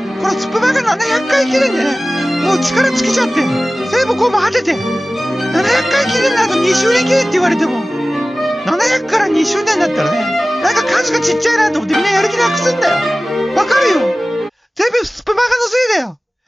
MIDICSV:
0, 0, Header, 1, 6, 480
1, 0, Start_track
1, 0, Key_signature, -3, "minor"
1, 0, Tempo, 482315
1, 66, Time_signature, 2, 2, 24, 8
1, 1504, Tempo, 454545
1, 4868, Key_signature, -3, "major"
1, 5344, Tempo, 445104
1, 7264, Tempo, 474308
1, 8704, Tempo, 451467
1, 11104, Tempo, 442152
1, 13984, Tempo, 458365
1, 15278, End_track
2, 0, Start_track
2, 0, Title_t, "Violin section"
2, 0, Program_c, 0, 48
2, 59, Note_on_c, 0, 79, 44
2, 830, Note_off_c, 0, 79, 0
2, 1035, Note_on_c, 0, 87, 74
2, 1115, Note_off_c, 0, 87, 0
2, 1277, Note_on_c, 0, 91, 85
2, 1356, Note_off_c, 0, 91, 0
2, 1505, Note_on_c, 0, 89, 84
2, 1741, Note_off_c, 0, 89, 0
2, 1743, Note_on_c, 0, 91, 82
2, 1976, Note_on_c, 0, 92, 90
2, 1986, Note_off_c, 0, 91, 0
2, 2221, Note_off_c, 0, 92, 0
2, 2224, Note_on_c, 0, 89, 95
2, 2461, Note_off_c, 0, 89, 0
2, 2466, Note_on_c, 0, 87, 101
2, 2695, Note_on_c, 0, 86, 94
2, 2698, Note_off_c, 0, 87, 0
2, 2924, Note_off_c, 0, 86, 0
2, 2924, Note_on_c, 0, 84, 106
2, 3156, Note_on_c, 0, 87, 102
2, 3161, Note_off_c, 0, 84, 0
2, 3388, Note_on_c, 0, 86, 107
2, 3396, Note_off_c, 0, 87, 0
2, 3622, Note_on_c, 0, 89, 92
2, 3629, Note_off_c, 0, 86, 0
2, 3871, Note_off_c, 0, 89, 0
2, 3879, Note_on_c, 0, 87, 80
2, 4375, Note_off_c, 0, 87, 0
2, 4870, Note_on_c, 0, 86, 83
2, 5313, Note_off_c, 0, 86, 0
2, 5354, Note_on_c, 0, 87, 87
2, 5440, Note_off_c, 0, 87, 0
2, 5604, Note_on_c, 0, 91, 87
2, 5690, Note_off_c, 0, 91, 0
2, 5838, Note_on_c, 0, 89, 96
2, 6299, Note_off_c, 0, 89, 0
2, 6309, Note_on_c, 0, 91, 114
2, 6533, Note_on_c, 0, 92, 110
2, 6539, Note_off_c, 0, 91, 0
2, 6619, Note_off_c, 0, 92, 0
2, 6780, Note_on_c, 0, 87, 113
2, 7017, Note_off_c, 0, 87, 0
2, 7018, Note_on_c, 0, 91, 110
2, 7263, Note_on_c, 0, 89, 105
2, 7264, Note_off_c, 0, 91, 0
2, 7344, Note_off_c, 0, 89, 0
2, 7508, Note_on_c, 0, 84, 80
2, 7589, Note_off_c, 0, 84, 0
2, 7738, Note_on_c, 0, 82, 74
2, 8452, Note_off_c, 0, 82, 0
2, 8938, Note_on_c, 0, 79, 41
2, 9017, Note_off_c, 0, 79, 0
2, 9424, Note_on_c, 0, 79, 41
2, 9502, Note_off_c, 0, 79, 0
2, 9907, Note_on_c, 0, 84, 45
2, 9986, Note_off_c, 0, 84, 0
2, 10387, Note_on_c, 0, 84, 47
2, 10464, Note_off_c, 0, 84, 0
2, 10877, Note_on_c, 0, 84, 57
2, 10951, Note_off_c, 0, 84, 0
2, 11356, Note_on_c, 0, 82, 52
2, 11432, Note_off_c, 0, 82, 0
2, 11842, Note_on_c, 0, 82, 64
2, 11916, Note_off_c, 0, 82, 0
2, 12306, Note_on_c, 0, 82, 61
2, 12381, Note_off_c, 0, 82, 0
2, 12531, Note_on_c, 0, 82, 66
2, 12618, Note_off_c, 0, 82, 0
2, 12776, Note_on_c, 0, 82, 60
2, 12863, Note_off_c, 0, 82, 0
2, 13023, Note_on_c, 0, 80, 64
2, 13110, Note_off_c, 0, 80, 0
2, 13273, Note_on_c, 0, 80, 59
2, 13360, Note_off_c, 0, 80, 0
2, 13510, Note_on_c, 0, 80, 67
2, 13597, Note_off_c, 0, 80, 0
2, 13738, Note_on_c, 0, 80, 65
2, 13825, Note_off_c, 0, 80, 0
2, 13990, Note_on_c, 0, 79, 62
2, 14074, Note_off_c, 0, 79, 0
2, 14235, Note_on_c, 0, 79, 57
2, 14318, Note_off_c, 0, 79, 0
2, 14477, Note_on_c, 0, 77, 61
2, 14560, Note_off_c, 0, 77, 0
2, 14710, Note_on_c, 0, 77, 59
2, 14794, Note_off_c, 0, 77, 0
2, 14945, Note_on_c, 0, 80, 55
2, 15029, Note_off_c, 0, 80, 0
2, 15181, Note_on_c, 0, 80, 49
2, 15265, Note_off_c, 0, 80, 0
2, 15278, End_track
3, 0, Start_track
3, 0, Title_t, "Violin section"
3, 0, Program_c, 1, 48
3, 59, Note_on_c, 1, 75, 46
3, 63, Note_on_c, 1, 67, 45
3, 830, Note_off_c, 1, 75, 0
3, 832, Note_off_c, 1, 67, 0
3, 1044, Note_on_c, 1, 75, 72
3, 1260, Note_off_c, 1, 75, 0
3, 1279, Note_on_c, 1, 79, 65
3, 1497, Note_on_c, 1, 77, 74
3, 1506, Note_off_c, 1, 79, 0
3, 1742, Note_off_c, 1, 77, 0
3, 1743, Note_on_c, 1, 79, 75
3, 1985, Note_on_c, 1, 80, 86
3, 1986, Note_off_c, 1, 79, 0
3, 2216, Note_on_c, 1, 77, 80
3, 2226, Note_off_c, 1, 80, 0
3, 2457, Note_off_c, 1, 77, 0
3, 2462, Note_on_c, 1, 75, 88
3, 2695, Note_off_c, 1, 75, 0
3, 2710, Note_on_c, 1, 74, 84
3, 2931, Note_on_c, 1, 72, 95
3, 2936, Note_off_c, 1, 74, 0
3, 3160, Note_off_c, 1, 72, 0
3, 3171, Note_on_c, 1, 75, 88
3, 3399, Note_off_c, 1, 75, 0
3, 3415, Note_on_c, 1, 74, 83
3, 3639, Note_on_c, 1, 77, 83
3, 3648, Note_off_c, 1, 74, 0
3, 3884, Note_off_c, 1, 77, 0
3, 3903, Note_on_c, 1, 75, 72
3, 4387, Note_off_c, 1, 75, 0
3, 4878, Note_on_c, 1, 74, 78
3, 5317, Note_off_c, 1, 74, 0
3, 5358, Note_on_c, 1, 75, 72
3, 5584, Note_on_c, 1, 79, 83
3, 5589, Note_off_c, 1, 75, 0
3, 5822, Note_off_c, 1, 79, 0
3, 5834, Note_on_c, 1, 77, 93
3, 6307, Note_off_c, 1, 77, 0
3, 6310, Note_on_c, 1, 79, 94
3, 6396, Note_off_c, 1, 79, 0
3, 6553, Note_on_c, 1, 80, 95
3, 6782, Note_off_c, 1, 80, 0
3, 6788, Note_on_c, 1, 75, 101
3, 6874, Note_off_c, 1, 75, 0
3, 7032, Note_on_c, 1, 79, 97
3, 7266, Note_off_c, 1, 79, 0
3, 7284, Note_on_c, 1, 77, 90
3, 7507, Note_on_c, 1, 72, 79
3, 7510, Note_off_c, 1, 77, 0
3, 7746, Note_off_c, 1, 72, 0
3, 7764, Note_on_c, 1, 70, 67
3, 8228, Note_off_c, 1, 70, 0
3, 8246, Note_on_c, 1, 62, 52
3, 8462, Note_off_c, 1, 62, 0
3, 8483, Note_on_c, 1, 65, 54
3, 8713, Note_off_c, 1, 65, 0
3, 8715, Note_on_c, 1, 67, 62
3, 8949, Note_off_c, 1, 67, 0
3, 8952, Note_on_c, 1, 65, 50
3, 9037, Note_off_c, 1, 65, 0
3, 9199, Note_on_c, 1, 63, 54
3, 9284, Note_off_c, 1, 63, 0
3, 9431, Note_on_c, 1, 61, 51
3, 9667, Note_off_c, 1, 61, 0
3, 9669, Note_on_c, 1, 60, 60
3, 10145, Note_off_c, 1, 60, 0
3, 10159, Note_on_c, 1, 63, 60
3, 10391, Note_off_c, 1, 63, 0
3, 10417, Note_on_c, 1, 67, 63
3, 10502, Note_off_c, 1, 67, 0
3, 10638, Note_on_c, 1, 68, 80
3, 10723, Note_off_c, 1, 68, 0
3, 10880, Note_on_c, 1, 67, 68
3, 11107, Note_off_c, 1, 67, 0
3, 11118, Note_on_c, 1, 65, 76
3, 11354, Note_off_c, 1, 65, 0
3, 11359, Note_on_c, 1, 63, 73
3, 11583, Note_off_c, 1, 63, 0
3, 11596, Note_on_c, 1, 63, 74
3, 12061, Note_off_c, 1, 63, 0
3, 12523, Note_on_c, 1, 70, 96
3, 12753, Note_off_c, 1, 70, 0
3, 12775, Note_on_c, 1, 68, 84
3, 13014, Note_off_c, 1, 68, 0
3, 13016, Note_on_c, 1, 65, 94
3, 13255, Note_on_c, 1, 63, 76
3, 13261, Note_off_c, 1, 65, 0
3, 13493, Note_on_c, 1, 68, 92
3, 13501, Note_off_c, 1, 63, 0
3, 13734, Note_off_c, 1, 68, 0
3, 13744, Note_on_c, 1, 67, 82
3, 13982, Note_on_c, 1, 63, 76
3, 13985, Note_off_c, 1, 67, 0
3, 14213, Note_off_c, 1, 63, 0
3, 14226, Note_on_c, 1, 63, 79
3, 14446, Note_on_c, 1, 65, 84
3, 14457, Note_off_c, 1, 63, 0
3, 14687, Note_off_c, 1, 65, 0
3, 14691, Note_on_c, 1, 63, 73
3, 14919, Note_on_c, 1, 62, 72
3, 14931, Note_off_c, 1, 63, 0
3, 15003, Note_off_c, 1, 62, 0
3, 15160, Note_on_c, 1, 60, 63
3, 15243, Note_off_c, 1, 60, 0
3, 15278, End_track
4, 0, Start_track
4, 0, Title_t, "Viola section"
4, 0, Program_c, 2, 48
4, 49, Note_on_c, 2, 55, 53
4, 539, Note_off_c, 2, 55, 0
4, 1036, Note_on_c, 2, 63, 57
4, 1040, Note_on_c, 2, 60, 58
4, 1468, Note_off_c, 2, 63, 0
4, 1501, Note_on_c, 2, 67, 59
4, 1943, Note_off_c, 2, 60, 0
4, 1985, Note_off_c, 2, 67, 0
4, 1994, Note_on_c, 2, 62, 63
4, 1994, Note_on_c, 2, 65, 63
4, 2457, Note_off_c, 2, 65, 0
4, 2466, Note_off_c, 2, 62, 0
4, 2470, Note_on_c, 2, 60, 77
4, 2470, Note_on_c, 2, 68, 73
4, 2921, Note_off_c, 2, 60, 0
4, 2924, Note_off_c, 2, 68, 0
4, 2931, Note_on_c, 2, 67, 84
4, 2934, Note_on_c, 2, 60, 79
4, 3368, Note_off_c, 2, 67, 0
4, 3370, Note_off_c, 2, 60, 0
4, 3403, Note_on_c, 2, 60, 81
4, 3406, Note_on_c, 2, 68, 79
4, 3873, Note_off_c, 2, 60, 0
4, 3879, Note_off_c, 2, 68, 0
4, 3885, Note_on_c, 2, 60, 61
4, 3886, Note_on_c, 2, 67, 64
4, 4368, Note_off_c, 2, 60, 0
4, 4378, Note_off_c, 2, 67, 0
4, 4391, Note_on_c, 2, 59, 54
4, 4392, Note_on_c, 2, 67, 56
4, 4654, Note_off_c, 2, 67, 0
4, 4659, Note_off_c, 2, 59, 0
4, 4870, Note_on_c, 2, 55, 57
4, 4875, Note_on_c, 2, 67, 56
4, 4982, Note_off_c, 2, 55, 0
4, 4984, Note_off_c, 2, 67, 0
4, 4996, Note_on_c, 2, 58, 52
4, 4998, Note_on_c, 2, 70, 51
4, 5113, Note_off_c, 2, 58, 0
4, 5114, Note_off_c, 2, 70, 0
4, 5119, Note_on_c, 2, 67, 50
4, 5121, Note_on_c, 2, 55, 49
4, 5233, Note_off_c, 2, 67, 0
4, 5234, Note_off_c, 2, 55, 0
4, 5242, Note_on_c, 2, 70, 51
4, 5243, Note_on_c, 2, 58, 53
4, 5353, Note_off_c, 2, 58, 0
4, 5353, Note_off_c, 2, 70, 0
4, 5359, Note_on_c, 2, 63, 60
4, 5367, Note_on_c, 2, 67, 55
4, 5463, Note_off_c, 2, 63, 0
4, 5468, Note_off_c, 2, 67, 0
4, 5489, Note_on_c, 2, 60, 58
4, 5490, Note_on_c, 2, 63, 56
4, 5587, Note_off_c, 2, 63, 0
4, 5596, Note_off_c, 2, 60, 0
4, 5600, Note_on_c, 2, 63, 56
4, 5604, Note_on_c, 2, 67, 56
4, 5710, Note_off_c, 2, 63, 0
4, 5712, Note_off_c, 2, 67, 0
4, 5732, Note_on_c, 2, 60, 54
4, 5732, Note_on_c, 2, 63, 58
4, 5836, Note_off_c, 2, 60, 0
4, 5836, Note_off_c, 2, 63, 0
4, 5848, Note_on_c, 2, 65, 67
4, 5849, Note_on_c, 2, 72, 67
4, 5947, Note_off_c, 2, 65, 0
4, 5947, Note_off_c, 2, 72, 0
4, 5956, Note_on_c, 2, 75, 59
4, 5963, Note_on_c, 2, 63, 60
4, 6069, Note_off_c, 2, 75, 0
4, 6072, Note_off_c, 2, 63, 0
4, 6091, Note_on_c, 2, 72, 57
4, 6097, Note_on_c, 2, 65, 61
4, 6196, Note_off_c, 2, 72, 0
4, 6199, Note_off_c, 2, 65, 0
4, 6206, Note_on_c, 2, 63, 65
4, 6211, Note_on_c, 2, 75, 66
4, 6313, Note_off_c, 2, 63, 0
4, 6316, Note_off_c, 2, 75, 0
4, 6332, Note_on_c, 2, 70, 68
4, 6334, Note_on_c, 2, 65, 69
4, 6429, Note_off_c, 2, 70, 0
4, 6430, Note_off_c, 2, 65, 0
4, 6443, Note_on_c, 2, 68, 69
4, 6445, Note_on_c, 2, 62, 68
4, 6551, Note_off_c, 2, 68, 0
4, 6552, Note_off_c, 2, 62, 0
4, 6561, Note_on_c, 2, 70, 70
4, 6565, Note_on_c, 2, 65, 71
4, 6670, Note_off_c, 2, 70, 0
4, 6673, Note_off_c, 2, 65, 0
4, 6679, Note_on_c, 2, 62, 65
4, 6680, Note_on_c, 2, 68, 67
4, 6790, Note_off_c, 2, 62, 0
4, 6791, Note_off_c, 2, 68, 0
4, 6792, Note_on_c, 2, 67, 79
4, 6794, Note_on_c, 2, 60, 82
4, 7238, Note_off_c, 2, 67, 0
4, 7239, Note_off_c, 2, 60, 0
4, 7273, Note_on_c, 2, 60, 73
4, 7278, Note_on_c, 2, 68, 77
4, 7501, Note_off_c, 2, 60, 0
4, 7508, Note_on_c, 2, 62, 65
4, 7747, Note_off_c, 2, 62, 0
4, 7749, Note_off_c, 2, 68, 0
4, 7754, Note_on_c, 2, 63, 63
4, 7754, Note_on_c, 2, 67, 62
4, 8223, Note_off_c, 2, 67, 0
4, 8232, Note_off_c, 2, 63, 0
4, 8234, Note_on_c, 2, 62, 59
4, 8234, Note_on_c, 2, 65, 58
4, 8234, Note_on_c, 2, 70, 67
4, 8455, Note_off_c, 2, 70, 0
4, 8470, Note_on_c, 2, 74, 62
4, 8501, Note_off_c, 2, 62, 0
4, 8501, Note_off_c, 2, 65, 0
4, 8551, Note_off_c, 2, 74, 0
4, 8700, Note_on_c, 2, 75, 68
4, 8932, Note_on_c, 2, 74, 59
4, 8941, Note_off_c, 2, 75, 0
4, 9175, Note_on_c, 2, 72, 66
4, 9177, Note_off_c, 2, 74, 0
4, 9260, Note_off_c, 2, 72, 0
4, 9413, Note_on_c, 2, 70, 62
4, 9658, Note_off_c, 2, 70, 0
4, 9659, Note_on_c, 2, 68, 67
4, 9732, Note_on_c, 2, 67, 51
4, 9738, Note_off_c, 2, 68, 0
4, 9813, Note_on_c, 2, 68, 69
4, 9814, Note_off_c, 2, 67, 0
4, 10144, Note_on_c, 2, 72, 77
4, 10152, Note_off_c, 2, 68, 0
4, 10384, Note_off_c, 2, 72, 0
4, 10395, Note_on_c, 2, 75, 79
4, 10615, Note_on_c, 2, 77, 91
4, 10632, Note_off_c, 2, 75, 0
4, 10857, Note_on_c, 2, 75, 80
4, 10861, Note_off_c, 2, 77, 0
4, 11088, Note_on_c, 2, 74, 88
4, 11101, Note_off_c, 2, 75, 0
4, 11338, Note_on_c, 2, 72, 82
4, 11339, Note_off_c, 2, 74, 0
4, 11424, Note_off_c, 2, 72, 0
4, 11590, Note_on_c, 2, 70, 81
4, 12058, Note_off_c, 2, 70, 0
4, 12533, Note_on_c, 2, 79, 116
4, 12620, Note_off_c, 2, 79, 0
4, 12782, Note_on_c, 2, 77, 93
4, 12869, Note_off_c, 2, 77, 0
4, 13014, Note_on_c, 2, 74, 106
4, 13251, Note_on_c, 2, 72, 87
4, 13255, Note_off_c, 2, 74, 0
4, 13492, Note_on_c, 2, 77, 105
4, 13499, Note_off_c, 2, 72, 0
4, 13720, Note_on_c, 2, 75, 86
4, 13739, Note_off_c, 2, 77, 0
4, 13807, Note_off_c, 2, 75, 0
4, 13969, Note_on_c, 2, 70, 97
4, 14209, Note_off_c, 2, 70, 0
4, 14209, Note_on_c, 2, 72, 91
4, 14441, Note_on_c, 2, 74, 103
4, 14449, Note_off_c, 2, 72, 0
4, 14682, Note_on_c, 2, 72, 86
4, 14690, Note_off_c, 2, 74, 0
4, 14931, Note_off_c, 2, 72, 0
4, 14934, Note_on_c, 2, 70, 86
4, 15175, Note_off_c, 2, 70, 0
4, 15183, Note_on_c, 2, 68, 76
4, 15278, Note_off_c, 2, 68, 0
4, 15278, End_track
5, 0, Start_track
5, 0, Title_t, "Cello section"
5, 0, Program_c, 3, 48
5, 68, Note_on_c, 3, 51, 49
5, 509, Note_off_c, 3, 51, 0
5, 561, Note_on_c, 3, 51, 49
5, 789, Note_off_c, 3, 51, 0
5, 815, Note_on_c, 3, 53, 48
5, 1046, Note_off_c, 3, 53, 0
5, 1060, Note_on_c, 3, 48, 60
5, 1481, Note_off_c, 3, 48, 0
5, 1510, Note_on_c, 3, 39, 53
5, 1987, Note_on_c, 3, 41, 72
5, 1990, Note_off_c, 3, 39, 0
5, 2910, Note_off_c, 3, 41, 0
5, 2936, Note_on_c, 3, 39, 88
5, 3371, Note_off_c, 3, 39, 0
5, 3403, Note_on_c, 3, 41, 77
5, 3886, Note_off_c, 3, 41, 0
5, 3888, Note_on_c, 3, 43, 66
5, 4368, Note_off_c, 3, 43, 0
5, 4381, Note_on_c, 3, 43, 59
5, 4608, Note_off_c, 3, 43, 0
5, 4624, Note_on_c, 3, 44, 54
5, 4868, Note_off_c, 3, 44, 0
5, 4870, Note_on_c, 3, 43, 67
5, 5313, Note_off_c, 3, 43, 0
5, 5353, Note_on_c, 3, 48, 66
5, 5825, Note_off_c, 3, 48, 0
5, 5832, Note_on_c, 3, 44, 76
5, 6306, Note_off_c, 3, 44, 0
5, 6310, Note_on_c, 3, 46, 80
5, 6784, Note_on_c, 3, 48, 91
5, 6785, Note_off_c, 3, 46, 0
5, 7234, Note_off_c, 3, 48, 0
5, 7274, Note_on_c, 3, 41, 71
5, 7738, Note_off_c, 3, 41, 0
5, 7748, Note_on_c, 3, 46, 63
5, 8181, Note_off_c, 3, 46, 0
5, 8226, Note_on_c, 3, 50, 60
5, 8451, Note_off_c, 3, 50, 0
5, 8467, Note_on_c, 3, 48, 55
5, 8705, Note_off_c, 3, 48, 0
5, 9193, Note_on_c, 3, 63, 49
5, 9639, Note_off_c, 3, 63, 0
5, 9669, Note_on_c, 3, 65, 55
5, 10154, Note_off_c, 3, 65, 0
5, 10157, Note_on_c, 3, 63, 54
5, 10623, Note_off_c, 3, 63, 0
5, 10623, Note_on_c, 3, 60, 65
5, 11093, Note_off_c, 3, 60, 0
5, 11100, Note_on_c, 3, 65, 67
5, 11581, Note_on_c, 3, 63, 77
5, 11586, Note_off_c, 3, 65, 0
5, 12054, Note_off_c, 3, 63, 0
5, 12067, Note_on_c, 3, 63, 70
5, 12530, Note_off_c, 3, 63, 0
5, 12545, Note_on_c, 3, 67, 88
5, 13014, Note_off_c, 3, 67, 0
5, 13015, Note_on_c, 3, 65, 77
5, 13969, Note_on_c, 3, 67, 80
5, 13983, Note_off_c, 3, 65, 0
5, 14452, Note_off_c, 3, 67, 0
5, 14455, Note_on_c, 3, 65, 78
5, 14928, Note_off_c, 3, 65, 0
5, 14937, Note_on_c, 3, 62, 64
5, 15278, Note_off_c, 3, 62, 0
5, 15278, End_track
6, 0, Start_track
6, 0, Title_t, "Double bass section"
6, 0, Program_c, 4, 48
6, 69, Note_on_c, 4, 39, 45
6, 835, Note_off_c, 4, 39, 0
6, 1055, Note_on_c, 4, 36, 57
6, 1478, Note_off_c, 4, 36, 0
6, 1512, Note_on_c, 4, 39, 56
6, 1991, Note_off_c, 4, 39, 0
6, 1997, Note_on_c, 4, 29, 67
6, 2915, Note_off_c, 4, 29, 0
6, 2945, Note_on_c, 4, 39, 82
6, 3376, Note_off_c, 4, 39, 0
6, 3414, Note_on_c, 4, 29, 83
6, 3892, Note_off_c, 4, 29, 0
6, 3899, Note_on_c, 4, 31, 67
6, 4382, Note_off_c, 4, 31, 0
6, 4395, Note_on_c, 4, 31, 53
6, 4480, Note_off_c, 4, 31, 0
6, 4880, Note_on_c, 4, 31, 64
6, 5319, Note_off_c, 4, 31, 0
6, 5357, Note_on_c, 4, 36, 72
6, 5826, Note_on_c, 4, 32, 76
6, 5827, Note_off_c, 4, 36, 0
6, 6303, Note_off_c, 4, 32, 0
6, 6309, Note_on_c, 4, 34, 87
6, 6785, Note_off_c, 4, 34, 0
6, 6790, Note_on_c, 4, 36, 81
6, 7237, Note_off_c, 4, 36, 0
6, 7278, Note_on_c, 4, 29, 80
6, 7740, Note_off_c, 4, 29, 0
6, 7757, Note_on_c, 4, 34, 64
6, 8505, Note_off_c, 4, 34, 0
6, 8715, Note_on_c, 4, 39, 51
6, 9115, Note_off_c, 4, 39, 0
6, 9192, Note_on_c, 4, 39, 50
6, 9592, Note_off_c, 4, 39, 0
6, 9672, Note_on_c, 4, 32, 56
6, 10075, Note_off_c, 4, 32, 0
6, 10160, Note_on_c, 4, 39, 56
6, 10555, Note_off_c, 4, 39, 0
6, 10640, Note_on_c, 4, 32, 63
6, 11032, Note_off_c, 4, 32, 0
6, 11116, Note_on_c, 4, 32, 66
6, 11514, Note_off_c, 4, 32, 0
6, 11593, Note_on_c, 4, 31, 71
6, 11990, Note_off_c, 4, 31, 0
6, 12067, Note_on_c, 4, 31, 73
6, 12460, Note_off_c, 4, 31, 0
6, 12548, Note_on_c, 4, 40, 74
6, 12968, Note_off_c, 4, 40, 0
6, 13020, Note_on_c, 4, 41, 79
6, 13448, Note_off_c, 4, 41, 0
6, 13508, Note_on_c, 4, 38, 76
6, 13930, Note_off_c, 4, 38, 0
6, 13987, Note_on_c, 4, 39, 72
6, 14404, Note_off_c, 4, 39, 0
6, 14459, Note_on_c, 4, 32, 70
6, 14882, Note_off_c, 4, 32, 0
6, 14938, Note_on_c, 4, 34, 67
6, 15278, Note_off_c, 4, 34, 0
6, 15278, End_track
0, 0, End_of_file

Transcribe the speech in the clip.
このスプマが700回記念でね、もう力尽きちゃって、聖母こうも果てて、700回記念の後2周年記念って言われても、700 から2周年だったらね、なんか数がちっちゃいなと思ってみんなやる気なくすんだよ。わかるよ。全部スプマガのせいだよ。